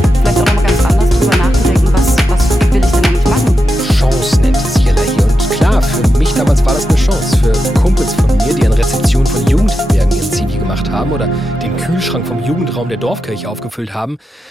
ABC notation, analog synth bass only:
X:1
M:4/4
L:1/16
Q:1/4=140
K:Fm
V:1 name="Analog synth bass" clef=bass
z2 B,,, B,,, z2 B,,, B,,, z2 B,,, B,,, z2 B,,, B,,, | z2 B,,, B,,, z2 B,,, B,,, z2 B,,, B,,, z2 B,,, B,,, | z16 | z16 |
z16 | z16 | z16 | z16 |]